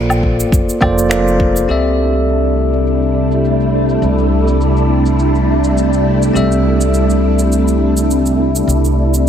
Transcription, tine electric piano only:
0.00 0.77 A#3 medium
0.00 0.78 F4 medium
0.00 0.78 A4 medium
0.00 0.79 C5 medium
0.00 0.79 D5 medium
0.81 1.07 A#3 medium
0.81 1.07 F4 medium
0.81 1.08 A4 medium
0.81 1.08 C5 medium
0.81 1.08 D5 loud
1.09 1.67 A#3 medium
1.09 1.67 F4 medium
1.09 1.67 A4 medium
1.09 1.67 C5 medium
1.09 1.68 D5 medium
1.68 6.31 C4 medium
1.68 6.32 G4 medium
1.68 6.32 A4 medium
1.68 6.32 D5 medium
1.68 6.33 E5 medium
6.33 9.28 C4 medium
6.33 9.28 G4 medium
6.33 9.28 A4 medium
6.33 9.28 D5 medium
6.33 9.28 E5 medium

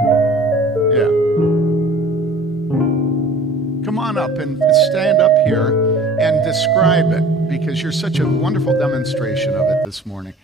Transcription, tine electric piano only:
0.00 1.37 A2 medium
0.00 1.38 G#3 medium
0.00 1.39 C#4 medium
0.05 0.10 A4 medium
0.11 1.43 B4 medium
1.37 2.74 E3 medium
1.37 2.75 D#4 medium
1.37 2.75 F#4 medium
1.42 2.76 G#4 medium
2.70 5.41 C#3 medium
2.70 5.43 C4 medium
2.77 5.44 D#4 medium
2.77 5.46 F4 medium
5.46 6.83 A2 medium
5.46 6.84 A3 medium
5.46 6.85 C#4 medium
5.51 5.55 A#4 medium
5.58 6.89 B4 medium
6.81 8.20 D#3 medium
6.81 8.19 E3 medium
6.81 8.21 F#4 medium
6.86 8.21 G#4 medium
8.14 9.85 C#3 medium
8.18 9.85 C3 medium
8.18 9.85 D#4 medium
8.25 9.85 F4 medium

